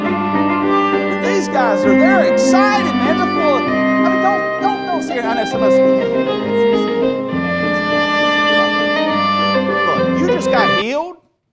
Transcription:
<<
  \new Staff \with { instrumentName = "Violin" } { \time 6/8 \key c \minor \tempo 4. = 67 d'4. g'8 b'8 c''8~ | c''4. d''4. | ees''4. g''8. f''16 g''8 | c''8. bes'16 c''16 aes'16 bes'8 aes'16 bes'16 c''8 |
d''2~ d''8. ees''16 | d''8. c''16 d''8 c''8 b'16 c''16 d''8 | }
  \new Staff \with { instrumentName = "Grand piano" } { \time 6/8 \key c \minor g,8 <g d' b'>8 <g d' b'>8 <g d' b'>8 <g d' b'>8 <g d' b'>8 | aes,8 <c' f' c''>8 <c' f' c''>8 g,8 <d' f' g'>8 <d' f' g'>8 | c,8 <c' ees' g'>8 <c' ees' g'>8 <c' ees' g'>8 <c' ees' g'>8 <c' ees' g'>8 | c,8 <c' ees' g'>8 <c' ees' g'>8 aes,8 <c' ees' aes'>8 <c' ees' aes'>8 |
f,8 <aes d' aes'>8 <aes d' aes'>8 <aes d' aes'>8 <aes d' aes'>8 <aes d' aes'>8 | g,8 <g g' b'>8 <g g' b'>8 f,8 <g g' b'>8 <g g' b'>8 | }
  \new Staff \with { instrumentName = "Cello" } { \time 6/8 \key c \minor f'8 ees'16 f'16 g'8 d'4 r8 | c'8 aes16 bes16 c'8 b4 d'8 | c'4. r4. | c'8. bes16 c'16 aes16 bes8 aes16 bes16 c'8 |
d'2~ d'8. ees'16 | d'8. c'16 d'8 c'8 b16 c'16 d'8 | }
>>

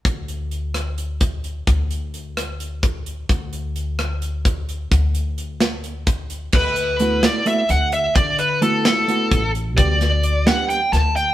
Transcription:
<<
  \new Staff \with { instrumentName = "Lead electric guitar" } { \time 7/8 \key d \major \tempo 4 = 130 r2. r8 | r2. r8 | r2. r8 | r2. r8 |
b'4. d''8 e''8 fis''8 e''8 | d''8 b'8 a'8 a'4. r8 | d''4. fis''8 g''8 a''8 g''8 | }
  \new Staff \with { instrumentName = "Hollow-body jazz guitar" } { \time 7/8 \key d \major r2. r8 | r2. r8 | r2. r8 | r2. r8 |
r4 <a b e' fis'>4 <a b e' fis'>8 r4 | r4 <a b e' fis'>4 <a b e' fis'>8 r4 | <g b d' g'>8 r4 <g b d' g'>8 r4. | }
  \new Staff \with { instrumentName = "Upright bass" } { \clef bass \time 7/8 \key d \major d,2.~ d,8 | d,2.~ d,8 | d,2.~ d,8 | d,2.~ d,8 |
d,2 r8 d,4 | d2 r8 a,,4 | d,2 r8 d,4 | }
  \new DrumStaff \with { instrumentName = "Drums" } \drummode { \time 7/8 <hh bd>8 hh8 hh8 <hh ss>8 hh8 <hh bd>8 hh8 | <hh bd>8 hh8 hh8 <hh ss>8 hh8 <hh bd>8 hh8 | <hh bd>8 hh8 hh8 <hh ss>8 hh8 <hh bd>8 hh8 | <hh bd>8 hh8 hh8 <hh sn>8 hh8 <hh bd>8 hh8 |
<cymc bd>8 hh8 hh8 <hh sn>8 hh8 hh8 hh8 | <hh bd>8 hh8 hh8 <hh sn>8 hh8 <hh bd>8 hh8 | <hh bd>8 <hh sn>8 hh8 <hh sn>8 hh8 <hh sn>8 hh8 | }
>>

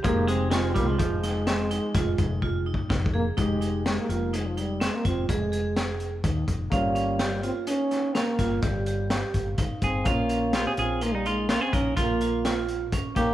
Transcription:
<<
  \new Staff \with { instrumentName = "Clean electric guitar" } { \time 7/4 \key f \minor \tempo 4 = 126 f8 aes8 aes8 g16 f16 f1 r4 | r1. r4 | r1. r8 aes'8 | f'4 f'16 aes'16 aes'8 f'16 ees'16 f'8 f'16 aes'16 bes'8 f'4. r4 g'8 | }
  \new Staff \with { instrumentName = "Vibraphone" } { \time 7/4 \key f \minor aes'4 f'8 f'4 ees'8 c'8 ees'8 f'8 ees'8 f'8 ees'8 ees'8 aes'8 | ees'8 ees'8 aes'8 f'8 ees'8 ees'8 c'8 f'8 aes'8 aes'8 aes'4 ees'4 | des'8 des'8 g'8 f'8 ees'8 ees'8 des'8 f'8 g'8 g'8 g'4 ees'4 | des'8 des'8 g'8 f'8 ees'8 ees'8 des'8 ees'8 f'8 f'8 f'4 des'4 | }
  \new Staff \with { instrumentName = "Grand piano" } { \time 7/4 \key f \minor <aes ees' g'>1.~ <aes ees' g'>4 | <aes ees' g'>1.~ <aes ees' g'>4 | <bes des' f'>1.~ <bes des' f'>4 | <bes des' f'>1.~ <bes des' f'>8 <bes des' ees'>8 | }
  \new Staff \with { instrumentName = "French horn" } { \time 7/4 \key f \minor bes8 c'8 c'8 bes16 aes16 aes1 r8 bes8 | aes4 aes16 bes16 bes8 aes16 f16 g8 aes16 bes16 c'8 aes4. r4. | g4. c'8 des'4 bes4 g4. r4 c'8 | bes4 bes16 c'16 c'8 bes16 g16 aes8 bes16 c'16 des'8 bes4. r4 bes8 | }
  \new Staff \with { instrumentName = "Fretless electric bass" } { \clef bass \time 7/4 \key f \minor f,,4. c,8 f,,2 f,,8 f,,4. f,,4 | f,,4. f,,2 f,,8 f,,2 ees,8 f,,8 | g,,2 r4. g,,8 g,,4. g,,8 g,,16 r16 g,,8 | bes,,4. bes,,2 bes,,8 bes,,2 g,,8 bes,,8 | }
  \new DrumStaff \with { instrumentName = "Drums" } \drummode { \time 7/4 <hh bd>8 hh8 <hh sn>8 <hh bd sn>8 <hh bd>8 <hh sn>8 <hh sn>8 hh8 <hh bd sn>8 <hh bd>8 \tuplet 3/2 { bd8 r8 bd8 <bd sn>8 bd8 r8 } | <hh bd>8 hh8 <hh sn>8 hh8 hh8 hh8 <hh sn>8 <hh bd>8 <hh bd>8 hh8 <hh sn>8 hh8 <hh bd>8 <hh bd>8 | <hh bd>8 hh8 <hh sn>8 hh8 hh8 <hh sn>8 <hh sn>8 <hh bd sn>8 <hh bd sn>8 hh8 <hh sn>8 <hh bd>8 <hh bd>8 <hh bd>8 | <hh bd>8 hh8 <hh sn>8 hh8 hh8 hh8 <hh sn>8 <hh bd>8 <hh bd sn>8 hh8 <hh sn>8 hh8 <hh bd>8 <hh bd sn>8 | }
>>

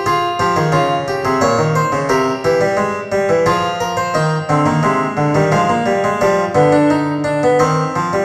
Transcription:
<<
  \new Staff \with { instrumentName = "Harpsichord" } { \time 3/4 \key f \minor \tempo 4 = 88 aes'8 g'16 aes'16 f'8 g'16 aes'16 des''8 c''8 | bes'8 g'4. aes'8 bes'16 c''16 | g''2 f''4 | d''2 ees''4 | }
  \new Staff \with { instrumentName = "Harpsichord" } { \clef bass \time 3/4 \key f \minor << { f'2. | g'2 f'4 | ees'8 c'16 bes16 aes8. g16 f16 bes8 aes16 | g8 b16 d'16 ees'8 d'16 b16 c'4 | } \\ { r8 f16 ees16 des8. c16 bes,16 ees8 des16 | c8 e16 g16 aes8 g16 e16 f4 | ees8 d16 ees16 c8 d16 ees16 aes8 g8 | f8 d4. ees8 f16 g16 | } >> }
>>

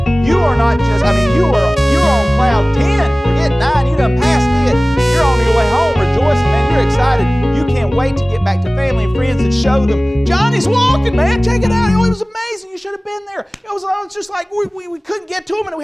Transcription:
<<
  \new Staff \with { instrumentName = "Trumpet" } { \time 4/4 \key fis \major \tempo 4 = 122 r8 ais'4 ais'8 dis''8 cis''8 dis''8 cis''8~ | cis''4 ais'8 gis'2 r8 | r8 gis'4 ais'8 b'8 ais'4. | gis'8 gis'4. ais'8 gis'4 r8 |
r1 | r1 | r1 | }
  \new Staff \with { instrumentName = "Clean electric guitar" } { \time 4/4 \key fis \major <ais fis'>8 <b gis'>4 <cis' ais'>8 <ais fis'>4 <cis' gis'>4 | <gis eis'>8. <ais fis'>16 <cis' gis'>8 <cis' ais'>8 <cis' gis'>8 <cis' ais'>8 <eis' b'>8 <eis' cis''>8 | <b fis'>8 <b gis'>4 <cis' ais'>8 <b fis'>4 <b gis'>4 | <cis' fis'>8. <b gis'>16 <cis' fis'>8 <cis' ais'>8 <cis' gis'>8 <b gis'>8 <cis' ais'>8 <b gis'>8 |
<cis' ais'>8 <eis' cis''>4 <fis' dis''>8 <fis' cis''>8 <cis' ais'>8 <ais fis'>8 <gis eis'>8 | <cis' gis'>8. <ais fis'>16 <gis eis'>8 <cis' ais'>8 <cis' gis'>8 <ais fis'>4 <gis eis'>8 | fis8 r2. r8 | }
  \new Staff \with { instrumentName = "Fingered electric bass" } { \clef bass \time 4/4 \key fis \major fis,,8 fis,,8 cis,8 ais,,8 gis,,8 ais,,4 cis,8~ | cis,8 cis,8 gis,,8 cis,4 ais,,4 ais,,8 | b,,8 b,,8 fis,,8 b,,8 ais,,8 b,,4 eis,,8 | fis,,8 fis,,8 cis,8 ais,,8 gis,,8 ais,,4 eis,,8 |
fis,,8 fis,,8 fis,8 ais,,8 ais,,8 fis,,8 cis,8 cis,8~ | cis,8 cis,8 cis8 gis,8 cis,8 cis,8 ais,,8 eis,,8 | fis,,8 r2. r8 | }
>>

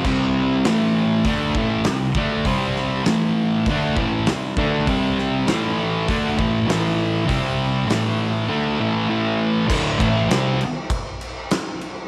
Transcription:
<<
  \new Staff \with { instrumentName = "Distorted electric guitar" } { \clef bass \time 4/4 \key c \lydian \tempo 4 = 99 <c g c'>4 <a, e a>4 <d a d'>8 <a, e a>8 <c g>8 <d a d'>8 | <c g c'>4 <a, e a>4 <d a d'>8 <a, e a>8 <c g>8 <d a d'>8 | <c g c'>4 <a, e a>4 <d a d'>8 <a, e a>8 <a, e a>4 | <c g c'>4 <a, e a>4 <d a d'>8 <a, e a>8 <a, e a>4 |
<d, a, d>8 <a, e a>8 <c g c'>8 r2 r8 | }
  \new DrumStaff \with { instrumentName = "Drums" } \drummode { \time 4/4 <cymc bd>4 <hho sn>4 <hho bd>8 bd8 <hho sn>8 bd8 | <hho bd>8 sn8 <hho sn>4 <hho bd>8 bd8 <hho sn>8 bd8 | <hho bd>8 sn8 <hho sn>4 <hho bd>8 bd8 <hho sn>4 | <hho bd>4 <hho sn>4 r4 r4 |
<cymc bd>8 <cymc bd>8 <cymc sn>8 cymc8 <cymc bd>8 cymc8 <cymc sn>8 cymc8 | }
>>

